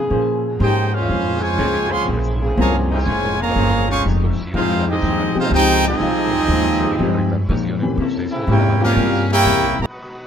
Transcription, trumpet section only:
0.62 0.92 D#4 medium
0.62 0.92 G#4 medium
0.62 0.92 C5 medium
0.62 0.92 G5 medium
0.94 1.43 C#4 medium
0.94 1.43 G#4 medium
0.94 1.41 C5 medium
0.94 1.43 F5 medium
1.41 1.91 F4 medium
1.41 1.92 C5 loud
1.41 1.90 C#5 loud
1.41 1.91 G#5 loud
1.91 2.07 G#4 medium
1.91 2.07 C#5 medium
1.91 2.07 F5 medium
1.91 2.07 C6 loud
2.61 2.75 G#4 medium
2.61 2.75 C#5 medium
2.61 2.75 F5 medium
2.61 2.75 A#5 medium
2.93 3.38 F4 medium
2.93 3.38 C5 medium
2.93 3.38 C#5 medium
2.93 3.38 G#5 medium
3.41 3.89 G#4 medium
3.41 3.90 C#5 medium
3.41 3.89 F5 loud
3.41 3.90 A#5 loud
3.90 4.04 G#4 medium
3.90 4.04 C5 medium
3.90 4.04 F5 medium
3.90 4.04 C#6 loud
4.55 4.86 D#4 medium
4.55 4.86 G#4 medium
4.55 4.86 C5 medium
4.55 4.86 F5 medium
4.90 5.38 C4 medium
4.90 5.38 G4 medium
4.90 5.38 G#4 medium
4.90 5.38 D#5 loud
5.39 5.52 D#4 medium
5.39 5.52 G#4 medium
5.39 5.52 C5 medium
5.39 5.52 F5 loud
5.54 5.84 D#4 loud
5.54 5.84 G#4 loud
5.54 5.84 C5 medium
5.54 5.84 G5 loud
5.88 7.46 C4 medium
5.88 7.46 G4 medium
5.88 7.45 G#4 medium
5.88 7.46 D#5 loud
8.50 8.79 E4 medium
8.50 8.80 A#4 medium
8.50 8.80 C#5 medium
8.50 8.80 G5 medium
8.83 9.28 C#4 medium
8.83 9.28 G4 medium
8.83 9.28 A#4 medium
8.83 9.28 F5 medium
9.32 9.77 E4 loud
9.32 9.77 A#4 loud
9.32 9.77 C#5 medium
9.32 9.77 G5 loud
9.81 9.86 G4 medium
9.81 9.86 C#5 medium
9.81 9.86 E5 medium
9.81 9.86 A#5 loud

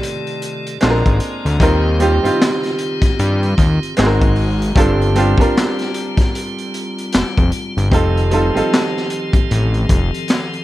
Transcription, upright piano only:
0.00 0.83 G3 medium
0.00 0.82 C4 medium
0.00 0.82 D4 medium
0.00 0.83 D#4 medium
0.00 0.83 F4 medium
0.00 0.83 A4 loud
0.81 1.56 G#3 medium
0.81 1.56 C4 medium
0.81 1.57 D4 medium
0.81 1.57 F4 medium
0.81 0.90 A4 medium
0.90 1.61 A#4 loud
1.60 1.97 G3 medium
1.60 1.98 C4 medium
1.60 1.98 D#4 medium
1.60 1.99 F4 medium
1.60 1.99 A#4 loud
1.99 2.22 G3 medium
1.99 2.22 C4 medium
1.99 2.22 D#4 medium
1.99 2.23 F4 medium
1.99 2.23 G4 loud
2.23 3.69 G3 medium
2.23 3.69 C4 medium
2.23 3.70 D#4 medium
2.23 3.70 F4 medium
2.23 3.71 G4 medium
3.97 4.72 G#3 medium
3.97 4.72 C4 medium
3.97 4.72 D#4 medium
3.97 4.73 F#4 medium
3.97 4.06 G#4 medium
4.06 4.77 A#4 loud
4.75 5.13 G3 medium
4.75 5.13 C4 medium
4.75 5.14 D4 medium
4.75 5.14 F4 medium
4.75 5.14 A4 loud
5.15 5.37 G3 medium
5.15 5.38 C4 medium
5.15 5.38 D4 medium
5.15 5.38 F4 medium
5.15 5.39 G4 medium
5.38 6.85 G3 medium
5.38 6.85 C4 medium
5.38 6.85 D4 medium
5.38 6.86 F4 medium
5.38 6.86 A#4 loud
7.91 8.29 G3 medium
7.91 8.29 C4 medium
7.91 8.30 D#4 medium
7.91 8.30 F4 medium
7.91 8.30 A4 loud
8.31 8.53 G3 medium
8.31 8.54 C4 medium
8.31 8.54 D#4 medium
8.31 8.54 F4 medium
8.31 8.55 A4 loud
8.54 10.00 G3 medium
8.54 10.01 C4 medium
8.54 10.01 D#4 medium
8.54 10.02 F4 medium
8.54 10.02 A4 loud

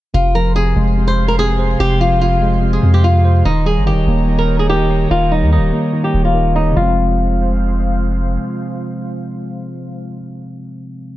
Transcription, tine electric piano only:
0.14 0.54 C3 medium
0.35 1.39 F3 medium
0.55 0.96 C3 medium
0.76 1.80 G#3 medium
0.97 1.37 C3 medium
1.38 1.79 C3 medium
1.59 2.63 C5 medium
1.80 2.20 C3 medium
2.01 3.04 F3 medium
2.22 2.61 C3 medium
2.42 3.45 G#3 medium
2.62 3.03 C3 medium
3.04 3.45 C3 medium
3.25 3.46 C5 medium
3.45 3.85 D#3 medium
3.66 4.69 G3 medium
3.86 4.27 D#3 medium
4.08 5.11 A#3 medium
4.28 4.68 D#3 medium
4.70 5.10 D#3 medium
4.90 5.94 D#4 medium
5.11 5.51 D#3 medium
5.31 6.35 G3 medium
5.53 5.92 D#3 medium
5.73 6.76 A#3 medium
5.93 6.33 D#3 medium
6.34 6.76 D#3 medium
6.55 6.76 D#4 medium
6.71 10.08 C3 medium
6.71 10.12 F3 medium
6.79 10.16 G#3 medium
6.79 10.20 C4 medium

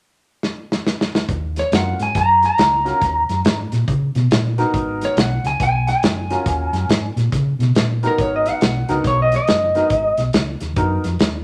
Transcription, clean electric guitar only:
1.59 1.73 C#5 medium
1.75 2.00 F#5 medium
2.03 2.16 G#5 medium
2.18 2.43 A#5 medium
2.46 3.69 A#5 loud
5.05 5.18 C#5 medium
5.20 5.45 F#5 medium
5.47 5.61 G#5 medium
5.63 5.88 G#5 medium
5.89 7.13 G#5 medium
8.07 8.20 A#4 medium
8.21 8.34 C#5 medium
8.36 8.50 D#5 medium
8.50 9.04 F#5 medium
9.07 9.20 C#5 medium
9.22 9.34 D#5 medium
9.36 10.18 D#5 medium

